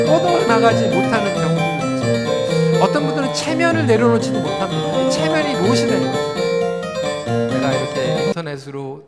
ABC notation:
X:1
M:12/8
L:1/16
Q:3/8=87
K:Bb
V:1 name="Harpsichord"
c2 B A B2 c2 g e f d =e2 g2 e2 d B c2 B2 | A12- A F G F E D C D E F G A | B2 A G A2 B2 f2 e c d2 f2 e c d2 c2 B2 |]
V:2 name="Harpsichord" clef=bass
E,2 D,2 C,2 B,,2 C,2 D,2 =E,2 D,2 C,2 B,,2 D,2 E,2 | F,2 E,2 D,2 C,2 A,,2 B,,2 C,2 D,2 E,2 F,2 E,2 D,2 | B,,2 C,2 D,2 F,6 D,2 B,,2 C,2 D,3 E, F, G, |]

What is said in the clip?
뻗어나가지 못하는 경우들도 있죠. 어떤 분들은 체면을 내려놓지도 못합니다. 이 체면이 롯이 된 거죠. 제가 이렇게 인터넷으로